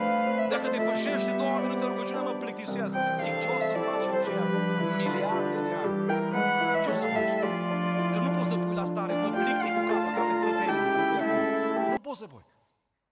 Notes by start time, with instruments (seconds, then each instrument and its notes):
Already playing: grand piano A2 C4, viola B4
0.00 cello A3, grand piano D4, violin F5
0.26 grand piano C4
0.39 violin E5
0.50 grand piano F2, cello A3, viola A4, violin D5
0.66 violin C5
0.78 grand piano F4 A4, violin E5
1.05 grand piano G2, cello B3, viola G4, violin E5
1.32 grand piano B3
1.59 grand piano C4, violin D5
1.87 grand piano B3
2.14 grand piano D4
2.40 grand piano B3
2.68 grand piano C2, cello E3
2.95 grand piano C4, violin G5
3.21 grand piano D4, viola A4, violin F5
3.48 grand piano C4
3.61 violin E5
3.74 cello G3, grand piano E4, violin D5
4.01 grand piano C4
4.14 violin C5
4.27 grand piano G2, cello F3, viola G4, violin B4
4.53 grand piano D4
4.79 cello E3, viola E4, grand piano E4
5.05 cello D3, grand piano D4, viola F4
5.31 cello D3, grand piano F4, viola G4
5.57 grand piano D4, viola A4
5.83 grand piano G2, cello E3, viola G4
6.08 grand piano E4 A#4, viola A#4, violin G5
6.34 grand piano G#2, cello E3, viola B4, violin F#5
6.61 grand piano E4 B4
6.75 violin E5
6.88 grand piano A2, cello G3, viola A4, violin C#5
7.04 violin F5
7.15 grand piano E4 G4, violin E5
7.43 grand piano D2, cello F3, viola F4, violin D5
7.70 grand piano D4
7.98 grand piano E4
8.27 grand piano D4
8.54 grand piano F4
8.82 grand piano D4
9.09 grand piano D2, viola D4, cello F4, violin D5
9.23 grand piano A2
9.36 grand piano F4, viola G4, violin G5
9.50 grand piano D4
9.62 grand piano D2, viola F4, violin F5
9.77 grand piano A2
9.89 grand piano F4, viola A4, violin A5
10.04 grand piano D4
10.16 grand piano D2, viola A#4, violin A#5
10.29 grand piano A2
10.42 grand piano F4, viola A4, violin A5
10.55 grand piano D4
10.69 grand piano C#2, cello E4, viola G4, violin G5
10.82 grand piano C#3
10.95 grand piano E4, cello E4
11.09 grand piano A3
11.22 grand piano C#2, viola E4, cello A4, violin E5
11.35 grand piano C#3
11.49 grand piano E4
11.62 grand piano A3
11.76 grand piano D2, cello G4
11.88 grand piano A2